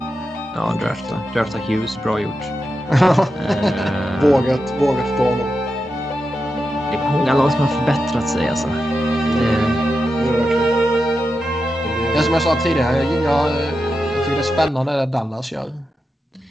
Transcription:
Already playing: cello D#2, viola D4, violin G5
0.10 violin D#5 A#5
0.35 violin G5 D#6
0.56 cello C2, viola C4, violin C5 A5
0.80 violin D#5 C6
1.03 violin C5 A5
1.26 violin D#5 C6
1.50 violin C5 A5
1.72 violin D#5 C6
1.94 cello D2, violin C5 F#5
2.18 violin D5 A5
2.40 violin C5 F#5
2.62 violin D5 A5
2.85 violin C5 F#5
3.07 violin D5 A5
3.27 cello D#2, viola D#4, violin A#4 G5
3.49 violin C5 A#5
3.70 violin A#4 G5
3.92 violin C5 A#5
4.13 viola G4, violin A#4 G5
4.35 violin C5 A#5
4.57 cello C2, viola A4, violin C5 G5
4.78 violin D#5 A5
5.00 violin C5 G5
5.22 violin D#5 A5
5.44 violin C5 G5
5.66 violin D#5 A5
5.88 cello D2, viola D4, violin A4 F#5
6.10 violin D5 A5
6.33 violin A4 F#5
6.57 violin D5 A5
6.79 violin A4 F#5
7.01 violin D5 A5
7.24 cello D#2, violin A#4 G5
7.48 violin D#5 A#5
7.71 violin A#4 G5
7.95 violin D#5 A#5
8.19 violin A#4 G5
8.42 violin D#5 A#5
8.67 viola G4, violin D#5 G5
8.90 violin C5 D#5
9.14 violin D#5 G5
9.35 violin C5 D#5
9.58 violin D#5 G5
9.80 violin C5 D#5
10.04 viola A#4, violin D#5 G5
10.26 violin C5 D#5
10.49 violin D#5 G5
10.71 violin C5 D#5
10.95 violin D#5 G5
11.17 violin C5 D#5
11.40 cello E2, violin A#4 G5, viola C5
11.62 violin C5 E5
11.84 violin A#4 G5
12.06 violin C5 E5
12.30 violin A#4 G5
12.52 violin C5 E5
12.76 violin A#4 G5, viola A#4
12.99 violin C5 E5
13.22 violin A#4 G5
13.45 violin C5 E5
13.68 viola G#4, violin A#4 G5
13.92 violin C5 E5
14.15 cello F2, violin G#4 F5
14.39 violin C5 G#5
14.64 violin G#4 F5

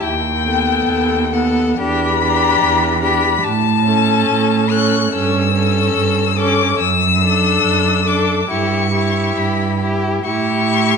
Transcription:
0.03 cello D#2, violin G5
0.44 viola B3, violin A4
0.86 cello D#2
1.32 viola B3, violin A4 F#5
1.78 cello E2, viola D4, violin G4 B5
2.22 viola D4, violin G4
2.62 cello E2
3.02 viola D4, violin G4 B5
3.43 cello A2, violin A5
3.86 viola C#4, violin A4
4.28 cello A2
4.70 viola C#4, violin A4 F#6
5.12 cello G2, viola C#4, violin A4 E6
5.54 viola C#4, violin A4
5.95 cello G2
6.37 viola C#4, violin A4 D6
6.79 cello F#2, violin E6
7.21 viola D4, violin A4
7.64 cello F#2
8.05 viola D4, violin A4 D6
8.49 cello G2, viola E4, violin G4 C#6
8.94 viola E4, violin G4
9.37 cello G2, violin B5
9.80 viola E4, violin G4
10.23 cello A2, viola E4, violin G4 C#6

